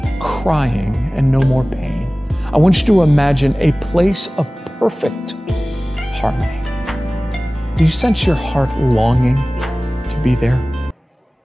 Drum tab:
CC |------|x-----|x-----|------|
HH |xxxxxx|xxx---|xxxxxx|xxxxxx|
CP |------|------|---x--|---x--|
SD |---r--|------|------|------|
BD |o-o--o|o-----|o-o--o|o-o---|